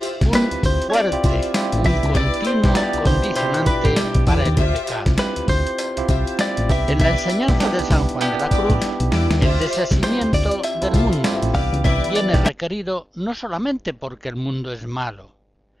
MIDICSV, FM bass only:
0, 0, Header, 1, 2, 480
1, 0, Start_track
1, 0, Tempo, 606061
1, 1701, Time_signature, 4, 2, 24, 8
1, 9890, End_track
2, 0, Start_track
2, 0, Title_t, "FM bass"
2, 0, Program_c, 0, 39
2, 170, Note_on_c, 0, 36, 93
2, 247, Note_off_c, 0, 36, 0
2, 407, Note_on_c, 0, 38, 46
2, 445, Note_off_c, 0, 38, 0
2, 501, Note_on_c, 0, 38, 86
2, 624, Note_off_c, 0, 38, 0
2, 886, Note_on_c, 0, 36, 53
2, 924, Note_off_c, 0, 36, 0
2, 983, Note_on_c, 0, 36, 101
2, 1105, Note_off_c, 0, 36, 0
2, 1370, Note_on_c, 0, 33, 88
2, 1447, Note_off_c, 0, 33, 0
2, 1463, Note_on_c, 0, 36, 92
2, 1585, Note_off_c, 0, 36, 0
2, 1609, Note_on_c, 0, 37, 96
2, 1686, Note_off_c, 0, 37, 0
2, 1702, Note_on_c, 0, 36, 112
2, 1824, Note_off_c, 0, 36, 0
2, 2090, Note_on_c, 0, 35, 98
2, 2167, Note_off_c, 0, 35, 0
2, 2328, Note_on_c, 0, 36, 49
2, 2366, Note_off_c, 0, 36, 0
2, 2421, Note_on_c, 0, 36, 89
2, 2543, Note_off_c, 0, 36, 0
2, 2902, Note_on_c, 0, 33, 50
2, 2961, Note_off_c, 0, 33, 0
2, 3048, Note_on_c, 0, 33, 96
2, 3126, Note_off_c, 0, 33, 0
2, 3287, Note_on_c, 0, 35, 95
2, 3365, Note_off_c, 0, 35, 0
2, 3382, Note_on_c, 0, 40, 94
2, 3504, Note_off_c, 0, 40, 0
2, 3531, Note_on_c, 0, 39, 109
2, 3607, Note_off_c, 0, 39, 0
2, 3622, Note_on_c, 0, 38, 116
2, 3744, Note_off_c, 0, 38, 0
2, 4008, Note_on_c, 0, 36, 96
2, 4086, Note_off_c, 0, 36, 0
2, 4251, Note_on_c, 0, 38, 48
2, 4288, Note_off_c, 0, 38, 0
2, 4341, Note_on_c, 0, 38, 84
2, 4464, Note_off_c, 0, 38, 0
2, 4732, Note_on_c, 0, 36, 55
2, 4768, Note_off_c, 0, 36, 0
2, 4821, Note_on_c, 0, 36, 98
2, 4944, Note_off_c, 0, 36, 0
2, 5211, Note_on_c, 0, 33, 87
2, 5287, Note_off_c, 0, 33, 0
2, 5303, Note_on_c, 0, 36, 91
2, 5425, Note_off_c, 0, 36, 0
2, 5449, Note_on_c, 0, 37, 90
2, 5527, Note_off_c, 0, 37, 0
2, 5542, Note_on_c, 0, 36, 120
2, 5664, Note_off_c, 0, 36, 0
2, 5929, Note_on_c, 0, 35, 91
2, 6006, Note_off_c, 0, 35, 0
2, 6173, Note_on_c, 0, 36, 46
2, 6209, Note_off_c, 0, 36, 0
2, 6262, Note_on_c, 0, 36, 96
2, 6384, Note_off_c, 0, 36, 0
2, 6742, Note_on_c, 0, 33, 49
2, 6801, Note_off_c, 0, 33, 0
2, 6889, Note_on_c, 0, 33, 92
2, 6966, Note_off_c, 0, 33, 0
2, 7130, Note_on_c, 0, 35, 93
2, 7207, Note_off_c, 0, 35, 0
2, 7223, Note_on_c, 0, 40, 88
2, 7345, Note_off_c, 0, 40, 0
2, 7369, Note_on_c, 0, 39, 96
2, 7446, Note_off_c, 0, 39, 0
2, 7463, Note_on_c, 0, 38, 122
2, 7585, Note_off_c, 0, 38, 0
2, 7849, Note_on_c, 0, 36, 100
2, 7927, Note_off_c, 0, 36, 0
2, 8090, Note_on_c, 0, 38, 50
2, 8127, Note_off_c, 0, 38, 0
2, 8182, Note_on_c, 0, 38, 86
2, 8304, Note_off_c, 0, 38, 0
2, 8571, Note_on_c, 0, 36, 56
2, 8608, Note_off_c, 0, 36, 0
2, 8664, Note_on_c, 0, 36, 103
2, 8785, Note_off_c, 0, 36, 0
2, 9050, Note_on_c, 0, 33, 90
2, 9127, Note_off_c, 0, 33, 0
2, 9144, Note_on_c, 0, 36, 88
2, 9266, Note_off_c, 0, 36, 0
2, 9287, Note_on_c, 0, 37, 101
2, 9365, Note_off_c, 0, 37, 0
2, 9385, Note_on_c, 0, 36, 127
2, 9506, Note_off_c, 0, 36, 0
2, 9773, Note_on_c, 0, 35, 95
2, 9849, Note_off_c, 0, 35, 0
2, 9890, End_track
0, 0, End_of_file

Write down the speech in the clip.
un fuerte, un continuo condicionante para el pecado. En la enseñanza de San Juan de la Cruz, el deshacimiento del mundo viene requerido no solamente porque el mundo es malo,